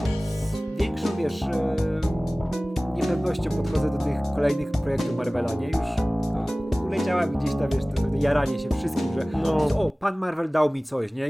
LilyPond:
<<
  \new Staff \with { instrumentName = "Reed electric piano" } { \time 4/4 \key aes \major \tempo 4 = 121 <aes c' g' bes'>4 <aes c' g' c''>4 <aes c' g' bes'>4 <aes c' g' c''>4 | <fis dis' e' gis'>4 <fis dis' e' b'>4 <fis dis' e' fis'>4 <fis dis' e' gis'>8 <f des' ees' c''>8~ | <f des' ees' c''>8. r16 <f des' ees' c''>4 <f des' ees' c''>4 <f des' ees' aes'>4 | <a cis' gis' b'>4 <a cis' gis' b'>4 <a cis' gis' b'>4 <a cis' gis' cis''>4 |
<aes c' g' bes'>4 <aes c' g' c''>4 <aes c' g' bes'>4 <aes c' g' bes'>4 | }
  \new Staff \with { instrumentName = "Slap bass" } { \clef bass \time 4/4 \key aes \major aes,,8. aes,,16 r8 ees,8 f,8. c,8. aes,,8 | e,,8. e,,16 r8 b,,8 des,8. gis,,8. des,8 | des,8. des,16 r8 aes,,8 bes,8. f,8. bes,,8 | a,,8. a,,16 r8 e,8 ges,8. cis,8. g,,8 |
aes,,8. aes,,16 r8 ees,8 f,8. c,8. aes,,8 | }
  \new DrumStaff \with { instrumentName = "Drums" } \drummode { \time 4/4 <cymc bd>8 hh8 hh8 <hh bd>8 <hh sn>8 hh8 hh8 <hh bd>8 | <hh bd>8 hh8 hh8 <hh bd>8 <hh sn>8 hh8 hh16 sn16 <hh bd>8 | hh8 hh8 hh8 <hh bd>8 <hh sn>8 hh8 hh8 <hh bd>8 | <hh bd>8 hh8 hh8 <hh bd>8 <hh sn>8 hh8 hh8 <hh bd>8 |
<hh bd>8 hh8 hh8 <hh bd>8 <hh sn>8 hh8 hh16 sn16 <hh bd>8 | }
>>